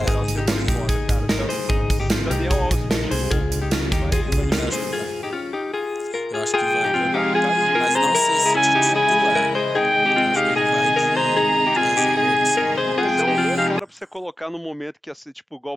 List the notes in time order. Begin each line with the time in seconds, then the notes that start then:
0.07 G#1 D#4 G#4, kick, closed hi-hat
0.28 closed hi-hat
0.38 D#4 G4
0.48 C4 F4, snare, closed hi-hat
0.68 A#1 D#4 G4, kick, closed hi-hat
0.89 D#4 G#4, kick, closed hi-hat
1.09 G#1, kick, closed hi-hat
1.29 D#4 A#4, snare, closed hi-hat
1.49 G#4 C5, open hi-hat
1.69 G#1 D#4 G#4, kick, closed hi-hat
1.90 kick, closed hi-hat
2.00 D#4 G4
2.10 C4 F4, snare, closed hi-hat
2.30 C2 D#4 G4, closed hi-hat
2.50 D#4 G#4, kick, closed hi-hat
2.71 A#1, kick, closed hi-hat
2.91 D#4 A#4, snare, closed hi-hat
3.11 C2 G#4 C5, open hi-hat
3.31 C#2 F4 G#4, kick, closed hi-hat
3.52 closed hi-hat
3.62 D#4 G4
3.71 C#4 F4, snare, closed hi-hat
3.92 D#2 D#4 G4, kick, snare, closed hi-hat
4.12 F4 G#4, kick, closed hi-hat
4.32 C#2, kick, closed hi-hat
4.52 F4 A#4, snare, closed hi-hat
4.72 G#4 C5, open hi-hat
4.93 F4 G#4
5.23 D#4 G4
5.33 C#4 F4
5.53 D#4 G4
5.74 F4 G#4
6.14 F4 A#4
6.34 F4 G#4
6.54 C3 F3 G#3 F4 G#4 G5
6.84 D#4 G4
6.94 C4 F4
7.14 D#4 G4 F5
7.34 F4 G#4 G#5
7.75 F4 A#4
7.95 G#4 C5 A#5
8.15 C#3 E3 G#3 E4 A#4 D#5
8.45 E4 G#4
8.55 C#4 E4 G#5
8.75 D#4 G4
8.96 E4 G#4 G#5
9.35 E4 A#4
9.55 G#4 C5
9.75 C3 D#3 D#4 G#4 G5
10.06 D#4 G4
10.16 C4 F4
10.36 D#4 G4 F5
10.56 D#4 G#4 G#5
10.96 D#4 A#4
11.16 G#4 C5 A#5
11.37 D#4 G#4
11.67 D#4 G4
11.76 C4 F4 G#5
11.97 D#4 G4
12.17 D#4 G#4 G#5
12.57 D#4 A#4
12.78 G#4 C5
12.98 F3 G#3 F4 G#4 G5
13.28 D#4 G4
13.38 C4 F4
13.57 D#4 G4 F5